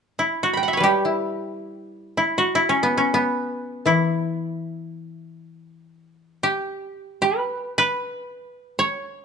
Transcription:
0.19 2.17 E4 soft
0.43 0.89 F#4 medium
0.54 1.92 G5 soft
0.54 1.71 B5 soft
0.63 0.89 F#5 soft
0.68 2.17 E5 soft
0.73 2.39 C#5 soft
0.77 3.49 G3 soft
0.77 2.55 B4 soft
0.83 2.44 G4 medium
1.05 2.83 E4 soft
2.17 2.55 E4 soft
2.38 4.49 F#4 medium
2.55 3.86 E4 medium
2.69 2.97 C#4 soft
2.83 3.14 B3 soft
2.98 5.49 C#4 soft
3.14 5.83 B3 soft
3.86 6.48 E3 soft
3.86 6.13 E4 soft
6.43 8.47 G4 medium
7.22 7.78 B4 medium
7.78 9.25 B4 medium
8.79 9.25 C#5 medium

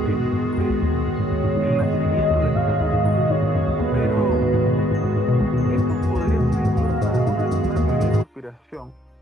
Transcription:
0.00 5.77 D#3 medium
0.00 5.78 G#3 medium
0.00 5.78 B3 medium
0.00 8.24 F#4 medium
0.00 5.78 G#4 medium
0.08 0.20 G#2 loud
0.20 0.28 B2 medium
0.32 0.41 G#2 medium
0.45 0.53 G#2 medium
0.57 0.65 F#2 medium
0.70 0.82 C#2 medium
0.82 0.94 D#2 loud
0.94 1.06 B2 medium
1.07 1.12 G#2 medium
1.07 1.83 C#5 loud
1.19 1.24 G#2 loud
1.32 1.40 D#2 medium
1.44 1.52 G#2 medium
1.56 1.68 G#2 medium
1.69 1.77 B2 medium
1.81 1.89 G#2 medium
1.81 2.57 D#5 loud
1.93 2.02 G#2 medium
2.06 2.14 F#2 medium
2.18 2.30 C#2 medium
2.31 2.43 D#2 loud
2.43 2.55 B2 medium
2.56 2.61 G#2 medium
2.56 2.82 F5 loud
2.68 2.73 G#2 loud
2.80 2.89 D#2 medium
2.80 3.32 D#5 loud
2.93 3.01 G#2 loud
3.05 3.17 G#2 medium
3.18 3.26 B2 medium
3.30 3.38 G#2 medium
3.30 3.79 C#5 loud
3.42 3.51 G#2 medium
3.55 3.63 F#2 medium
3.67 3.79 C#2 medium
3.80 3.92 D#2 loud
3.80 5.25 B4 loud
3.92 4.04 B2 medium
4.04 4.09 G#2 medium
4.17 4.22 G#2 loud
4.29 4.37 D#2 medium
4.42 4.50 G#2 loud
4.54 4.66 G#2 loud
4.67 4.75 B2 medium
4.79 4.87 G#2 medium
4.91 4.99 G#2 medium
5.04 5.15 G#2 loud
5.16 5.24 G#2 medium
5.28 5.40 B2 loud
5.41 5.49 C#2 loud
5.53 5.61 B2 medium
5.66 5.74 G#2 medium
5.78 5.86 G#2 medium
5.78 8.24 D#3 medium
5.78 6.54 G#5 loud
5.78 high tom soft
5.78 cabasa soft
5.88 5.98 G#2 medium
5.88 8.24 G#3 medium
5.88 8.24 B3 medium
5.88 8.24 G#4 medium
5.88 cabasa soft
6.03 6.11 F#2 medium
6.03 cabasa medium
6.15 6.27 C#2 medium
6.15 high tom soft
6.15 cabasa soft
6.27 6.39 D#2 loud
6.27 cabasa soft
6.40 6.52 B2 medium
6.40 cabasa soft
6.52 6.57 G#2 medium
6.52 6.76 F#5 loud
6.52 high tom soft
6.52 cabasa medium
6.65 6.70 G#2 loud
6.65 cabasa soft
6.77 6.85 D#2 medium
6.77 7.03 F5 loud
6.77 cabasa soft
6.89 6.98 G#2 loud
6.89 high tom soft
6.89 cabasa soft
7.02 7.14 G#2 loud
7.02 7.28 D#5 loud
7.02 cabasa medium
7.14 7.22 B2 medium
7.14 cabasa soft
7.26 7.35 G#2 medium
7.26 7.77 F5 loud
7.26 high tom soft
7.26 cabasa soft
7.39 7.47 G#2 medium
7.39 cabasa soft
7.51 7.60 F#2 medium
7.51 cabasa medium
7.64 7.76 C#2 medium
7.64 high tom soft
7.64 cabasa medium
7.76 7.88 D#2 loud
7.76 8.24 D#5 loud
7.76 cabasa medium
7.89 8.01 B2 medium
7.89 cabasa soft
8.01 8.06 G#2 medium
8.01 high tom soft
8.01 cabasa medium
8.14 8.18 G#2 loud
8.14 cabasa medium

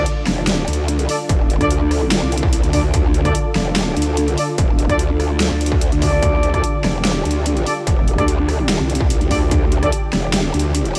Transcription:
0.00 10.98 D3 medium
0.00 10.98 D4 medium
0.00 10.98 F4 medium
0.00 6.21 A4 loud
0.06 closed hi-hat medium
0.27 0.66 F1 medium
0.27 cross-stick medium
0.27 snare medium
0.27 open hi-hat medium
0.47 snare loud
0.47 closed hi-hat medium
0.68 1.07 D2 loud
0.68 closed hi-hat soft
0.73 closed hi-hat medium
0.88 closed hi-hat medium
0.99 closed hi-hat soft
1.09 1.15 D4 medium
1.09 1.15 A4 medium
1.09 1.15 D5 medium
1.09 open hi-hat medium
1.29 1.59 E1 loud
1.29 kick loud
1.29 closed hi-hat medium
1.50 closed hi-hat medium
1.61 2.21 D2 medium
1.61 1.66 D4 loud
1.61 1.66 A4 loud
1.61 1.66 D5 loud
1.61 kick medium
1.61 cross-stick medium
1.61 closed hi-hat soft
1.71 closed hi-hat medium
1.91 cross-stick medium
1.91 open hi-hat medium
2.12 snare loud
2.12 closed hi-hat medium
2.22 2.62 C2 loud
2.32 closed hi-hat medium
2.38 closed hi-hat medium
2.43 kick loud
2.53 closed hi-hat medium
2.64 2.72 D2 medium
2.64 closed hi-hat soft
2.73 2.92 D2 medium
2.73 2.79 D4 medium
2.73 2.79 A4 medium
2.73 2.79 D5 loud
2.73 kick medium
2.73 open hi-hat loud
2.94 3.33 D2 loud
2.94 kick loud
2.94 closed hi-hat medium
3.14 closed hi-hat medium
3.25 3.30 D4 loud
3.25 3.30 A4 medium
3.25 3.30 D5 loud
3.25 kick medium
3.25 cross-stick medium
3.25 closed hi-hat soft
3.35 closed hi-hat medium
3.55 3.95 F1 loud
3.55 cross-stick soft
3.55 snare medium
3.55 open hi-hat medium
3.76 snare loud
3.76 closed hi-hat medium
3.97 4.36 D2 medium
3.97 closed hi-hat medium
4.02 closed hi-hat medium
4.17 closed hi-hat medium
4.28 closed hi-hat soft
4.38 4.43 D4 medium
4.38 4.43 A4 medium
4.38 4.43 D5 loud
4.38 open hi-hat medium
4.58 4.88 E1 loud
4.58 kick loud
4.58 closed hi-hat medium
4.79 closed hi-hat medium
4.89 5.49 D2 medium
4.89 4.95 D4 loud
4.89 4.95 A4 medium
4.89 4.95 D5 loud
4.89 kick medium
4.89 cross-stick soft
4.89 closed hi-hat soft
4.99 closed hi-hat medium
5.20 cross-stick medium
5.20 open hi-hat medium
5.40 snare loud
5.40 closed hi-hat medium
5.51 5.91 D2 loud
5.61 closed hi-hat soft
5.66 closed hi-hat medium
5.72 kick loud
5.81 closed hi-hat medium
5.92 6.21 D2 medium
5.92 closed hi-hat soft
6.02 6.51 D4 medium
6.02 6.51 A4 medium
6.02 6.51 D5 medium
6.02 kick medium
6.02 open hi-hat medium
6.22 6.62 D2 loud
6.22 10.98 G4 medium
6.22 kick loud
6.22 closed hi-hat medium
6.43 closed hi-hat medium
6.54 6.59 D4 medium
6.54 6.59 A4 medium
6.54 6.59 D5 loud
6.54 kick medium
6.54 cross-stick medium
6.54 closed hi-hat soft
6.64 closed hi-hat medium
6.84 7.24 F1 medium
6.84 cross-stick medium
6.84 snare medium
6.84 open hi-hat medium
7.05 snare loud
7.05 closed hi-hat medium
7.25 7.65 D2 medium
7.25 closed hi-hat soft
7.31 closed hi-hat medium
7.46 closed hi-hat medium
7.57 closed hi-hat soft
7.66 7.72 D4 medium
7.66 7.72 A4 medium
7.66 7.72 D5 loud
7.66 open hi-hat medium
7.87 8.17 E1 loud
7.87 kick loud
7.87 closed hi-hat medium
8.08 closed hi-hat medium
8.18 8.78 D2 medium
8.18 8.23 D4 loud
8.18 8.23 A4 medium
8.18 8.23 D5 loud
8.18 kick medium
8.18 cross-stick medium
8.18 closed hi-hat soft
8.28 closed hi-hat medium
8.49 cross-stick medium
8.49 open hi-hat medium
8.69 snare loud
8.69 closed hi-hat medium
8.80 9.19 C2 loud
8.90 closed hi-hat soft
8.95 closed hi-hat medium
9.00 kick medium
9.10 closed hi-hat medium
9.21 9.29 D2 loud
9.21 closed hi-hat soft
9.31 9.50 D2 medium
9.31 9.37 D4 medium
9.31 9.37 A4 medium
9.31 9.37 D5 loud
9.31 kick medium
9.31 open hi-hat medium
9.51 9.91 D2 loud
9.51 kick loud
9.51 closed hi-hat medium
9.72 closed hi-hat medium
9.83 9.88 D4 loud
9.83 9.88 A4 medium
9.83 9.88 D5 loud
9.83 kick medium
9.83 cross-stick medium
9.83 closed hi-hat soft
9.92 closed hi-hat medium
10.13 10.53 F1 medium
10.13 cross-stick medium
10.13 snare medium
10.13 open hi-hat medium
10.33 snare loud
10.33 closed hi-hat medium
10.54 10.94 D2 loud
10.54 closed hi-hat soft
10.59 closed hi-hat medium
10.75 closed hi-hat medium
10.85 closed hi-hat soft
10.95 10.98 D4 medium
10.95 10.98 A4 medium
10.95 10.98 D5 loud
10.95 open hi-hat loud

